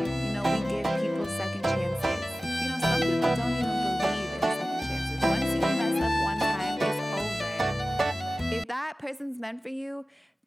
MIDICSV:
0, 0, Header, 1, 6, 480
1, 0, Start_track
1, 0, Tempo, 397272
1, 59, Time_signature, 3, 2, 24, 8
1, 10438, End_track
2, 0, Start_track
2, 0, Title_t, "Fiddle"
2, 0, Program_c, 0, 110
2, 50, Note_on_c, 0, 76, 101
2, 500, Note_off_c, 0, 76, 0
2, 520, Note_on_c, 0, 76, 99
2, 762, Note_off_c, 0, 76, 0
2, 768, Note_on_c, 0, 72, 85
2, 991, Note_off_c, 0, 72, 0
2, 1020, Note_on_c, 0, 72, 82
2, 1466, Note_off_c, 0, 72, 0
2, 1488, Note_on_c, 0, 74, 100
2, 1940, Note_off_c, 0, 74, 0
2, 1950, Note_on_c, 0, 72, 95
2, 2410, Note_off_c, 0, 72, 0
2, 2423, Note_on_c, 0, 74, 96
2, 2686, Note_on_c, 0, 76, 97
2, 2704, Note_off_c, 0, 74, 0
2, 2904, Note_off_c, 0, 76, 0
2, 2912, Note_on_c, 0, 79, 111
2, 3371, Note_off_c, 0, 79, 0
2, 3397, Note_on_c, 0, 79, 113
2, 3644, Note_on_c, 0, 76, 102
2, 3662, Note_off_c, 0, 79, 0
2, 3869, Note_off_c, 0, 76, 0
2, 3876, Note_on_c, 0, 76, 99
2, 4366, Note_on_c, 0, 78, 115
2, 4385, Note_off_c, 0, 76, 0
2, 4834, Note_on_c, 0, 74, 99
2, 4852, Note_off_c, 0, 78, 0
2, 5305, Note_off_c, 0, 74, 0
2, 5312, Note_on_c, 0, 74, 95
2, 5568, Note_on_c, 0, 78, 100
2, 5586, Note_off_c, 0, 74, 0
2, 5790, Note_on_c, 0, 79, 118
2, 5808, Note_off_c, 0, 78, 0
2, 6267, Note_off_c, 0, 79, 0
2, 6274, Note_on_c, 0, 79, 107
2, 6546, Note_on_c, 0, 76, 100
2, 6564, Note_off_c, 0, 79, 0
2, 6766, Note_off_c, 0, 76, 0
2, 6774, Note_on_c, 0, 76, 101
2, 7019, Note_on_c, 0, 79, 98
2, 7037, Note_off_c, 0, 76, 0
2, 7171, Note_off_c, 0, 79, 0
2, 7178, Note_on_c, 0, 80, 92
2, 7233, Note_on_c, 0, 81, 121
2, 7252, Note_off_c, 0, 80, 0
2, 7703, Note_off_c, 0, 81, 0
2, 7711, Note_on_c, 0, 81, 111
2, 7953, Note_off_c, 0, 81, 0
2, 7960, Note_on_c, 0, 78, 103
2, 8188, Note_off_c, 0, 78, 0
2, 8197, Note_on_c, 0, 71, 95
2, 8440, Note_on_c, 0, 74, 106
2, 8458, Note_off_c, 0, 71, 0
2, 8666, Note_on_c, 0, 76, 117
2, 8684, Note_off_c, 0, 74, 0
2, 8942, Note_on_c, 0, 74, 104
2, 8960, Note_off_c, 0, 76, 0
2, 9411, Note_on_c, 0, 78, 100
2, 9429, Note_off_c, 0, 74, 0
2, 9663, Note_on_c, 0, 76, 105
2, 9681, Note_off_c, 0, 78, 0
2, 9913, Note_on_c, 0, 78, 102
2, 9931, Note_off_c, 0, 76, 0
2, 10138, Note_off_c, 0, 78, 0
2, 10145, Note_on_c, 0, 76, 110
2, 10438, Note_off_c, 0, 76, 0
2, 10438, End_track
3, 0, Start_track
3, 0, Title_t, "Mandolin"
3, 0, Program_c, 1, 25
3, 532, Note_on_c, 1, 60, 90
3, 539, Note_on_c, 1, 72, 89
3, 540, Note_on_c, 1, 64, 90
3, 546, Note_on_c, 1, 79, 91
3, 649, Note_off_c, 1, 60, 0
3, 652, Note_off_c, 1, 72, 0
3, 653, Note_off_c, 1, 64, 0
3, 656, Note_off_c, 1, 79, 0
3, 1015, Note_on_c, 1, 60, 85
3, 1019, Note_on_c, 1, 64, 93
3, 1022, Note_on_c, 1, 72, 98
3, 1030, Note_on_c, 1, 79, 94
3, 1131, Note_off_c, 1, 60, 0
3, 1133, Note_off_c, 1, 64, 0
3, 1134, Note_off_c, 1, 72, 0
3, 1138, Note_off_c, 1, 79, 0
3, 1972, Note_on_c, 1, 60, 88
3, 1976, Note_on_c, 1, 64, 85
3, 1980, Note_on_c, 1, 72, 102
3, 1984, Note_on_c, 1, 79, 103
3, 2089, Note_off_c, 1, 60, 0
3, 2091, Note_off_c, 1, 64, 0
3, 2093, Note_off_c, 1, 72, 0
3, 2095, Note_off_c, 1, 79, 0
3, 2450, Note_on_c, 1, 60, 86
3, 2456, Note_on_c, 1, 64, 89
3, 2461, Note_on_c, 1, 72, 102
3, 2465, Note_on_c, 1, 79, 113
3, 2568, Note_off_c, 1, 60, 0
3, 2571, Note_off_c, 1, 64, 0
3, 2574, Note_off_c, 1, 72, 0
3, 2576, Note_off_c, 1, 79, 0
3, 3407, Note_on_c, 1, 59, 83
3, 3410, Note_on_c, 1, 64, 89
3, 3414, Note_on_c, 1, 71, 102
3, 3422, Note_on_c, 1, 79, 104
3, 3527, Note_off_c, 1, 59, 0
3, 3529, Note_off_c, 1, 64, 0
3, 3530, Note_off_c, 1, 71, 0
3, 3535, Note_off_c, 1, 79, 0
3, 3890, Note_on_c, 1, 59, 97
3, 3895, Note_on_c, 1, 64, 91
3, 3899, Note_on_c, 1, 71, 102
3, 3902, Note_on_c, 1, 79, 89
3, 4008, Note_off_c, 1, 59, 0
3, 4011, Note_off_c, 1, 64, 0
3, 4013, Note_off_c, 1, 71, 0
3, 4014, Note_off_c, 1, 79, 0
3, 4855, Note_on_c, 1, 57, 82
3, 4860, Note_on_c, 1, 66, 88
3, 4862, Note_on_c, 1, 74, 89
3, 4868, Note_on_c, 1, 81, 100
3, 4971, Note_off_c, 1, 57, 0
3, 4973, Note_off_c, 1, 66, 0
3, 4975, Note_off_c, 1, 74, 0
3, 4978, Note_off_c, 1, 81, 0
3, 5341, Note_on_c, 1, 57, 97
3, 5342, Note_on_c, 1, 66, 81
3, 5346, Note_on_c, 1, 74, 94
3, 5350, Note_on_c, 1, 81, 105
3, 5454, Note_off_c, 1, 57, 0
3, 5455, Note_off_c, 1, 66, 0
3, 5457, Note_off_c, 1, 74, 0
3, 5459, Note_off_c, 1, 81, 0
3, 6299, Note_on_c, 1, 60, 79
3, 6304, Note_on_c, 1, 64, 86
3, 6308, Note_on_c, 1, 72, 96
3, 6314, Note_on_c, 1, 79, 90
3, 6413, Note_off_c, 1, 60, 0
3, 6416, Note_off_c, 1, 64, 0
3, 6418, Note_off_c, 1, 72, 0
3, 6421, Note_off_c, 1, 79, 0
3, 6784, Note_on_c, 1, 60, 83
3, 6789, Note_on_c, 1, 64, 93
3, 6793, Note_on_c, 1, 72, 93
3, 6795, Note_on_c, 1, 79, 102
3, 6896, Note_off_c, 1, 60, 0
3, 6899, Note_off_c, 1, 64, 0
3, 6900, Note_off_c, 1, 72, 0
3, 6901, Note_off_c, 1, 79, 0
3, 7737, Note_on_c, 1, 57, 94
3, 7742, Note_on_c, 1, 66, 91
3, 7745, Note_on_c, 1, 74, 94
3, 7749, Note_on_c, 1, 81, 94
3, 7853, Note_off_c, 1, 57, 0
3, 7855, Note_off_c, 1, 66, 0
3, 7857, Note_off_c, 1, 74, 0
3, 7858, Note_off_c, 1, 81, 0
3, 8217, Note_on_c, 1, 57, 92
3, 8220, Note_on_c, 1, 66, 93
3, 8226, Note_on_c, 1, 74, 96
3, 8232, Note_on_c, 1, 81, 102
3, 8333, Note_off_c, 1, 57, 0
3, 8334, Note_off_c, 1, 66, 0
3, 8337, Note_off_c, 1, 74, 0
3, 8340, Note_off_c, 1, 81, 0
3, 9167, Note_on_c, 1, 57, 90
3, 9172, Note_on_c, 1, 66, 101
3, 9175, Note_on_c, 1, 74, 94
3, 9180, Note_on_c, 1, 81, 92
3, 9288, Note_off_c, 1, 57, 0
3, 9290, Note_off_c, 1, 66, 0
3, 9292, Note_off_c, 1, 74, 0
3, 9294, Note_off_c, 1, 81, 0
3, 9651, Note_on_c, 1, 57, 86
3, 9655, Note_on_c, 1, 66, 98
3, 9661, Note_on_c, 1, 74, 102
3, 9666, Note_on_c, 1, 81, 102
3, 9770, Note_off_c, 1, 57, 0
3, 9772, Note_off_c, 1, 66, 0
3, 9775, Note_off_c, 1, 74, 0
3, 9777, Note_off_c, 1, 81, 0
3, 10438, End_track
4, 0, Start_track
4, 0, Title_t, "Five-string banjo"
4, 0, Program_c, 2, 105
4, 541, Note_on_c, 2, 55, 69
4, 544, Note_on_c, 2, 60, 67
4, 551, Note_on_c, 2, 64, 63
4, 651, Note_off_c, 2, 55, 0
4, 653, Note_off_c, 2, 60, 0
4, 653, Note_off_c, 2, 64, 0
4, 1022, Note_on_c, 2, 55, 68
4, 1030, Note_on_c, 2, 60, 70
4, 1031, Note_on_c, 2, 64, 67
4, 1132, Note_off_c, 2, 55, 0
4, 1134, Note_off_c, 2, 60, 0
4, 1135, Note_off_c, 2, 64, 0
4, 1982, Note_on_c, 2, 55, 67
4, 1987, Note_on_c, 2, 60, 64
4, 1990, Note_on_c, 2, 64, 64
4, 2091, Note_off_c, 2, 55, 0
4, 2094, Note_off_c, 2, 60, 0
4, 2094, Note_off_c, 2, 64, 0
4, 2465, Note_on_c, 2, 55, 66
4, 2472, Note_on_c, 2, 64, 66
4, 2473, Note_on_c, 2, 60, 71
4, 2574, Note_off_c, 2, 55, 0
4, 2575, Note_off_c, 2, 60, 0
4, 2576, Note_off_c, 2, 64, 0
4, 3421, Note_on_c, 2, 55, 65
4, 3426, Note_on_c, 2, 59, 62
4, 3429, Note_on_c, 2, 64, 65
4, 3531, Note_off_c, 2, 55, 0
4, 3533, Note_off_c, 2, 59, 0
4, 3535, Note_off_c, 2, 64, 0
4, 3909, Note_on_c, 2, 55, 70
4, 3916, Note_on_c, 2, 59, 72
4, 3917, Note_on_c, 2, 64, 74
4, 4015, Note_off_c, 2, 55, 0
4, 4017, Note_off_c, 2, 59, 0
4, 4019, Note_off_c, 2, 64, 0
4, 4872, Note_on_c, 2, 57, 67
4, 4877, Note_on_c, 2, 62, 63
4, 4887, Note_off_c, 2, 62, 0
4, 4887, Note_on_c, 2, 62, 67
4, 4976, Note_off_c, 2, 57, 0
4, 4982, Note_off_c, 2, 62, 0
4, 5345, Note_on_c, 2, 57, 70
4, 5350, Note_on_c, 2, 62, 69
4, 5353, Note_off_c, 2, 62, 0
4, 5353, Note_on_c, 2, 62, 75
4, 5453, Note_off_c, 2, 57, 0
4, 5457, Note_off_c, 2, 62, 0
4, 6316, Note_on_c, 2, 55, 64
4, 6326, Note_on_c, 2, 60, 66
4, 6326, Note_on_c, 2, 64, 68
4, 6419, Note_off_c, 2, 55, 0
4, 6422, Note_off_c, 2, 60, 0
4, 6424, Note_off_c, 2, 64, 0
4, 6798, Note_on_c, 2, 55, 67
4, 6805, Note_on_c, 2, 60, 69
4, 6807, Note_on_c, 2, 64, 72
4, 6901, Note_off_c, 2, 55, 0
4, 6901, Note_off_c, 2, 60, 0
4, 6904, Note_off_c, 2, 64, 0
4, 7742, Note_on_c, 2, 57, 63
4, 7748, Note_on_c, 2, 62, 68
4, 7752, Note_off_c, 2, 62, 0
4, 7752, Note_on_c, 2, 62, 65
4, 7852, Note_off_c, 2, 57, 0
4, 7857, Note_off_c, 2, 62, 0
4, 8228, Note_on_c, 2, 57, 73
4, 8234, Note_on_c, 2, 62, 68
4, 8235, Note_off_c, 2, 62, 0
4, 8235, Note_on_c, 2, 62, 71
4, 8259, Note_off_c, 2, 62, 0
4, 8335, Note_off_c, 2, 57, 0
4, 9180, Note_on_c, 2, 57, 67
4, 9185, Note_on_c, 2, 62, 66
4, 9192, Note_off_c, 2, 62, 0
4, 9192, Note_on_c, 2, 62, 67
4, 9292, Note_off_c, 2, 57, 0
4, 9297, Note_off_c, 2, 62, 0
4, 9657, Note_on_c, 2, 57, 68
4, 9663, Note_on_c, 2, 62, 73
4, 9665, Note_off_c, 2, 62, 0
4, 9665, Note_on_c, 2, 62, 74
4, 9770, Note_off_c, 2, 57, 0
4, 9773, Note_off_c, 2, 62, 0
4, 10438, End_track
5, 0, Start_track
5, 0, Title_t, "Steel-string acoustic guitar"
5, 0, Program_c, 3, 25
5, 64, Note_on_c, 3, 48, 94
5, 536, Note_on_c, 3, 52, 88
5, 539, Note_on_c, 3, 55, 88
5, 552, Note_on_c, 3, 60, 100
5, 560, Note_on_c, 3, 64, 100
5, 767, Note_off_c, 3, 64, 0
5, 778, Note_off_c, 3, 52, 0
5, 780, Note_off_c, 3, 55, 0
5, 781, Note_on_c, 3, 64, 61
5, 786, Note_off_c, 3, 60, 0
5, 810, Note_on_c, 3, 60, 48
5, 976, Note_off_c, 3, 48, 0
5, 1005, Note_off_c, 3, 64, 0
5, 1014, Note_on_c, 3, 52, 91
5, 1020, Note_off_c, 3, 60, 0
5, 1028, Note_on_c, 3, 55, 82
5, 1033, Note_on_c, 3, 60, 95
5, 1041, Note_on_c, 3, 64, 88
5, 1474, Note_off_c, 3, 52, 0
5, 1481, Note_off_c, 3, 55, 0
5, 1483, Note_off_c, 3, 60, 0
5, 1487, Note_off_c, 3, 64, 0
5, 1504, Note_on_c, 3, 43, 91
5, 1969, Note_off_c, 3, 43, 0
5, 1983, Note_on_c, 3, 43, 96
5, 2438, Note_off_c, 3, 43, 0
5, 2456, Note_on_c, 3, 42, 92
5, 2915, Note_off_c, 3, 42, 0
5, 2933, Note_on_c, 3, 40, 93
5, 3407, Note_on_c, 3, 52, 89
5, 3423, Note_on_c, 3, 55, 90
5, 3431, Note_on_c, 3, 59, 98
5, 3436, Note_on_c, 3, 64, 106
5, 3643, Note_off_c, 3, 64, 0
5, 3654, Note_off_c, 3, 52, 0
5, 3658, Note_on_c, 3, 64, 62
5, 3662, Note_off_c, 3, 55, 0
5, 3666, Note_off_c, 3, 59, 0
5, 3688, Note_on_c, 3, 59, 49
5, 3851, Note_off_c, 3, 40, 0
5, 3884, Note_off_c, 3, 64, 0
5, 3890, Note_on_c, 3, 52, 95
5, 3896, Note_off_c, 3, 59, 0
5, 3904, Note_on_c, 3, 55, 94
5, 3910, Note_on_c, 3, 59, 93
5, 3916, Note_on_c, 3, 64, 91
5, 4127, Note_off_c, 3, 64, 0
5, 4136, Note_off_c, 3, 52, 0
5, 4141, Note_on_c, 3, 64, 66
5, 4143, Note_off_c, 3, 55, 0
5, 4146, Note_off_c, 3, 59, 0
5, 4172, Note_on_c, 3, 59, 60
5, 4366, Note_off_c, 3, 64, 0
5, 4381, Note_off_c, 3, 59, 0
5, 4390, Note_on_c, 3, 50, 91
5, 4836, Note_off_c, 3, 50, 0
5, 4851, Note_on_c, 3, 50, 84
5, 4865, Note_on_c, 3, 57, 98
5, 4868, Note_on_c, 3, 62, 100
5, 4881, Note_on_c, 3, 66, 95
5, 5313, Note_off_c, 3, 50, 0
5, 5320, Note_off_c, 3, 57, 0
5, 5321, Note_off_c, 3, 62, 0
5, 5328, Note_off_c, 3, 66, 0
5, 5336, Note_on_c, 3, 50, 81
5, 5339, Note_on_c, 3, 57, 87
5, 5354, Note_on_c, 3, 62, 99
5, 5365, Note_on_c, 3, 66, 92
5, 5571, Note_off_c, 3, 66, 0
5, 5579, Note_off_c, 3, 50, 0
5, 5580, Note_off_c, 3, 57, 0
5, 5585, Note_on_c, 3, 66, 67
5, 5588, Note_off_c, 3, 62, 0
5, 5615, Note_on_c, 3, 62, 56
5, 5808, Note_off_c, 3, 66, 0
5, 5823, Note_off_c, 3, 62, 0
5, 5823, Note_on_c, 3, 48, 97
5, 6301, Note_on_c, 3, 52, 82
5, 6307, Note_on_c, 3, 55, 90
5, 6322, Note_on_c, 3, 60, 97
5, 6327, Note_on_c, 3, 64, 109
5, 6736, Note_off_c, 3, 48, 0
5, 6755, Note_off_c, 3, 52, 0
5, 6761, Note_off_c, 3, 55, 0
5, 6768, Note_off_c, 3, 60, 0
5, 6770, Note_on_c, 3, 52, 91
5, 6771, Note_off_c, 3, 64, 0
5, 6782, Note_on_c, 3, 55, 87
5, 6795, Note_on_c, 3, 60, 99
5, 6799, Note_on_c, 3, 64, 92
5, 7232, Note_off_c, 3, 52, 0
5, 7238, Note_off_c, 3, 55, 0
5, 7245, Note_off_c, 3, 60, 0
5, 7247, Note_off_c, 3, 64, 0
5, 7260, Note_on_c, 3, 50, 86
5, 7714, Note_off_c, 3, 50, 0
5, 7729, Note_on_c, 3, 50, 95
5, 7739, Note_on_c, 3, 57, 88
5, 7749, Note_on_c, 3, 62, 98
5, 7761, Note_on_c, 3, 66, 99
5, 7976, Note_off_c, 3, 50, 0
5, 7977, Note_off_c, 3, 66, 0
5, 7981, Note_off_c, 3, 57, 0
5, 7986, Note_off_c, 3, 62, 0
5, 7991, Note_on_c, 3, 66, 57
5, 8020, Note_on_c, 3, 62, 52
5, 8212, Note_off_c, 3, 66, 0
5, 8220, Note_off_c, 3, 62, 0
5, 8222, Note_on_c, 3, 50, 89
5, 8229, Note_on_c, 3, 57, 95
5, 8234, Note_on_c, 3, 62, 97
5, 8249, Note_on_c, 3, 66, 94
5, 8679, Note_off_c, 3, 50, 0
5, 8682, Note_off_c, 3, 57, 0
5, 8685, Note_off_c, 3, 62, 0
5, 8692, Note_off_c, 3, 66, 0
5, 8698, Note_on_c, 3, 45, 97
5, 9180, Note_on_c, 3, 43, 90
5, 9614, Note_off_c, 3, 45, 0
5, 9638, Note_off_c, 3, 43, 0
5, 9670, Note_on_c, 3, 42, 88
5, 10123, Note_off_c, 3, 42, 0
5, 10137, Note_on_c, 3, 40, 86
5, 10438, Note_off_c, 3, 40, 0
5, 10438, End_track
6, 0, Start_track
6, 0, Title_t, "Upright bass"
6, 0, Program_c, 4, 32
6, 65, Note_on_c, 4, 36, 85
6, 1020, Note_off_c, 4, 36, 0
6, 1492, Note_on_c, 4, 43, 84
6, 1813, Note_off_c, 4, 43, 0
6, 1976, Note_on_c, 4, 36, 88
6, 2386, Note_off_c, 4, 36, 0
6, 2457, Note_on_c, 4, 38, 82
6, 2866, Note_off_c, 4, 38, 0
6, 2936, Note_on_c, 4, 40, 93
6, 3256, Note_off_c, 4, 40, 0
6, 3414, Note_on_c, 4, 35, 87
6, 3824, Note_off_c, 4, 35, 0
6, 3894, Note_on_c, 4, 36, 82
6, 4305, Note_off_c, 4, 36, 0
6, 4374, Note_on_c, 4, 38, 95
6, 5333, Note_off_c, 4, 38, 0
6, 5819, Note_on_c, 4, 36, 88
6, 6777, Note_off_c, 4, 36, 0
6, 7253, Note_on_c, 4, 38, 95
6, 8212, Note_off_c, 4, 38, 0
6, 8691, Note_on_c, 4, 33, 88
6, 9013, Note_off_c, 4, 33, 0
6, 9173, Note_on_c, 4, 36, 87
6, 9584, Note_off_c, 4, 36, 0
6, 9657, Note_on_c, 4, 38, 85
6, 10067, Note_off_c, 4, 38, 0
6, 10137, Note_on_c, 4, 40, 100
6, 10438, Note_off_c, 4, 40, 0
6, 10438, End_track
0, 0, End_of_file